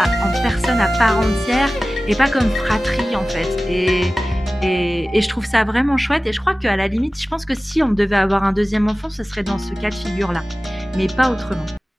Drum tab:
HH |o-----o-o-----o-o-----o-o-----o-|o-----o-o-----o-o-----o-o-------|--------------------------------|--------------------------------|
SH |x---x-x-x---x-x-x---x-x-x---x-x-|x---x-x-x---x-x-x---x-x-x---x-x-|x-x---x-x-x---x-x-x---x-x-x---x-|x-x---x-x-x---x-x-x---x-x-x---x-|
CL |-x------------------------x-----|--x-----------------x-----------|--------------------------------|--------------------------------|
SD |--------r---------------r-------|--------r-------------r-r-------|--------------------------------|--------------------------------|
BD |o-----o---------o---------------|o---o---------------o-----o-----|--------------------------------|--------------------------------|

HH |--------------------------------|
SH |x-x---x-x-x---x-x-x---x-x-x---x-|
CL |--------------------------------|
SD |--------------------------------|
BD |--------------------------------|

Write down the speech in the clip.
en personne à part entière et pas comme fratrie en fait. Et, et, et, je trouve ça vraiment chouette. Et je crois qu'à la limite, je pense que si on devait avoir un deuxième enfant, ce serait dans ce cas de figure-là, mais pas autrement.